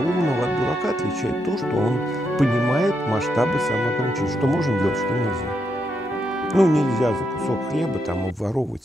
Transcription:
Already playing: violin section F#4 C#5 A5
0.04 nylon-string guitar F#3 A3 C#4 F#4, trumpet E4
0.21 trumpet F#4
0.99 nylon-string guitar F#3 A3 C#4 F#4
1.30 nylon-string guitar F#3 A3 C#4 F#4
1.61 nylon-string guitar D3 F#3 A3 D4 F#4, violin section D4 A4 F#5, trumpet A4
1.78 trumpet B4
2.26 nylon-string guitar F#3 A3 D4 F#4, trumpet C#5
2.43 trumpet D5
2.58 nylon-string guitar A3 D4 F#4
2.90 trumpet A4
3.23 trumpet B4
3.52 nylon-string guitar F#3 A3 D4 F#4
3.85 nylon-string guitar A3 D4 F#4
4.02 trumpet A4
4.17 nylon-string guitar G2 D3 G3 B3 D4 G4, violin section G3 B4, trumpet B4
4.81 nylon-string guitar G3 B3 D4 G4, trumpet E4
5.15 nylon-string guitar G3 B3 D4 G4
5.25 trumpet F#4
5.46 trumpet G4
5.89 trumpet F#4
6.09 nylon-string guitar G3 B3 D4 G4, trumpet G4
6.43 nylon-string guitar G3 B3 D4 G4
6.53 trumpet E4
6.73 nylon-string guitar C3 G3 C4 E4 G4, violin section C4 G4 E5
7.40 nylon-string guitar G3 C4 E4 G4
7.73 nylon-string guitar C4 E4 G4

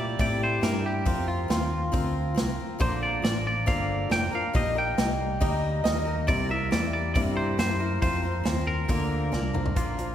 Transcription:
Already playing: fingered electric bass A#2, steel-string acoustic guitar G3 A#3 E4 G4, clean electric guitar D5
0.19 fingered electric bass A2, steel-string acoustic guitar C3 G3 E4 G4, clean electric guitar D5, kick, open hi-hat
0.43 clean electric guitar C5
0.61 fingered electric bass G2, steel-string acoustic guitar G3 A#3 E4 G4, clean electric guitar A#4, snare, open hi-hat
0.86 clean electric guitar G4
1.05 fingered electric bass F2, steel-string acoustic guitar F3 C4 F4 A#4, kick, open hi-hat
1.28 clean electric guitar F4
1.48 fingered electric bass D#2, steel-string acoustic guitar F3 C4 F4 A#4, clean electric guitar F4, snare, open hi-hat
1.92 fingered electric bass D2, steel-string acoustic guitar F3 C4 F4 A#4, kick, open hi-hat
2.34 fingered electric bass C2, steel-string acoustic guitar F3 C4 F4 A#4, snare, open hi-hat
2.59 muted fingered electric bass stroke
2.79 fingered electric bass A#1, steel-string acoustic guitar A#2 D3 F3 A#3 D4 A#4, clean electric guitar C5, kick, open hi-hat
3.03 clean electric guitar D5
3.22 fingered electric bass A1, steel-string acoustic guitar F3 A#3 D4 A#4, clean electric guitar D5, snare, open hi-hat
3.47 clean electric guitar D5
3.66 fingered electric bass G1, steel-string acoustic guitar A#2 D3 F3 A#3 D4 A#4, clean electric guitar F5, kick, open hi-hat
4.10 fingered electric bass F1, steel-string acoustic guitar F3 A#3 D4 A#4, clean electric guitar G5, snare, open hi-hat
4.31 steel-string acoustic guitar F3 A#3 D4 A#4, clean electric guitar F5, muted fingered electric bass stroke
4.53 fingered electric bass A#1, steel-string acoustic guitar D#3 G3 A#3 D#4 A#4, clean electric guitar D#5, kick, open hi-hat
4.75 steel-string acoustic guitar A#3 D#4 A#4, clean electric guitar G5
4.98 fingered electric bass C2, steel-string acoustic guitar G3 A#3 D#4 A#4, snare, open hi-hat
5.41 fingered electric bass D2, steel-string acoustic guitar G3 A#3 D#4 A#4, upright piano D#5, kick, open hi-hat
5.84 fingered electric bass D#2, steel-string acoustic guitar G3 A#3 D#4 A#4, upright piano D#5, snare, open hi-hat
6.05 steel-string acoustic guitar A#3 D#4 A#4
6.27 fingered electric bass C2, steel-string acoustic guitar C3 G3 A#3 E4 A#4, clean electric guitar D5, kick, open hi-hat
6.49 steel-string acoustic guitar A#3 E4 A#4, clean electric guitar E5
6.71 fingered electric bass E2, steel-string acoustic guitar G3 A#3 E4 A#4, clean electric guitar D5, snare, open hi-hat
6.93 clean electric guitar D5
7.14 fingered electric bass G2, steel-string acoustic guitar C3 G3 A#3 E4 A#4, clean electric guitar D5, kick, open hi-hat
7.37 clean electric guitar C5
7.58 fingered electric bass F#2, steel-string acoustic guitar G3 A#3 E4 A#4, clean electric guitar C5, snare, open hi-hat
7.80 steel-string acoustic guitar A#3 E4 A#4
8.02 fingered electric bass F2, steel-string acoustic guitar F3 C4 F4 A#4, clean electric guitar C5, kick, open hi-hat
8.22 steel-string acoustic guitar C4 F4 A#4
8.44 fingered electric bass D#2, steel-string acoustic guitar F3 C4 F4 A#4, snare, open hi-hat
8.67 clean electric guitar A#4
8.88 fingered electric bass D2, steel-string acoustic guitar A#2 D3 F3 A#3 D4 A#4, kick, open hi-hat
9.32 fingered electric bass C2, steel-string acoustic guitar F3 A#3 D4 A#4, snare
9.54 steel-string acoustic guitar F3 A#3 D4 A#4, mid tom
9.66 floor tom
9.76 fingered electric bass A#1, steel-string acoustic guitar A#2 D3 F3 A#3 D4 A#4, clean electric guitar F4, kick, closed hi-hat
9.97 steel-string acoustic guitar F3 A#3 D4 A#4, closed hi-hat

